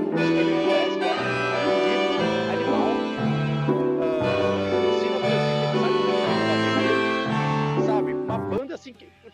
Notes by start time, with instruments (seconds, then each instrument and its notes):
0.12 grand piano E2 E3
0.17 saxophone section G3 D4 F#4 B4
0.35 saxophone section G3 D4 F#4 B4
0.50 saxophone section B3 F#4 G4 D5
0.64 grand piano G3 D4 E4 F#4, saxophone section B3 F#4 D5
0.68 saxophone section G4
1.00 saxophone section D4 G4 B4 F#5
1.12 grand piano B1, saxophone section D#5
1.18 saxophone section D4 G4 B4 E5
1.52 saxophone section B3 F#4 G4 D5
1.65 grand piano G3 D4 E4 F#4
2.17 grand piano A1, saxophone section G3 B3 E4 C5
2.52 saxophone section G3 C4 E4 B4
2.67 grand piano A3 B3 C4 D4 G4
3.18 grand piano D2
3.68 grand piano B3 C4 D4 E4 F#4
4.20 grand piano G2, saxophone section A3 F#4 B4
4.24 saxophone section D4
4.38 saxophone section A3 D4 F#4 B4
4.56 saxophone section B3 F#4 A4 D5
4.71 grand piano G3 A3 B3 F#4
5.22 grand piano D2, saxophone section B3 F#4 A4 D5
5.73 grand piano G3 A3 B3 F#4, saxophone section A3 D4 F#4 B4
6.07 saxophone section B3 F#4 A4 D5
6.24 grand piano A1 A2, saxophone section C4 G4 A4 E5
6.74 grand piano A3 C4 G4, saxophone section A3 E4 G4 C5
7.25 grand piano D2, saxophone section F#3 C4 D4 A4
7.77 grand piano C4 D4 F#4
8.28 grand piano G2